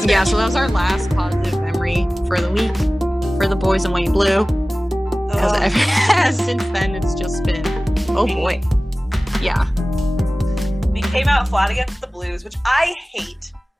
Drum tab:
HH |x-----x-----x-----x-----x-----x-----x-----x-----|x-----x-----x-----x-----x-----x-----x-----o-----|x-----x-----x-----x-----x-----x-----x-----x-----|x-----x-----x-----x-x-x-x-----x-----x-----x-----|
CP |------------------------x-----------------------|------------------x-----x-----------------------|------------------------x-----------------------|------------------x-----x-----------------x-----|
SD |------------------------o--r--------------------|------------------o-----o--r--------------------|------------------------o--r--------------------|------------------o-----o--r--------o-----o-----|
BD |o-----o-----------o-----------o-----------------|------o-----------------------o-----------------|o-----o-----------o-----------o-----------------|------o-----------------------------------------|

HH |x-----x-----x-----x-----x-----x-----x-----x-----|x-----x-----x-----x-----x-----x-----x-----o-----|x-----x-----x-----x-----x-----x-----x-----x-----|
CP |------------------------x-----------------------|------------------x-----x-----------------------|------------------------x-----------------------|
SD |------------------------o--r--------------------|------------------o-----o--r--------------------|------------------------o--r--------------------|
BD |o-----o-----------o-----------o-----------------|------o-----------------------o-----------------|o-----o-----------o-----------o-----------------|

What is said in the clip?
Yeah, so that was our last positive memory for the week for the boys in white and blue because Ugh. ever since then it's just been oh boy. Yeah. We came out flat against the Blues, which I hate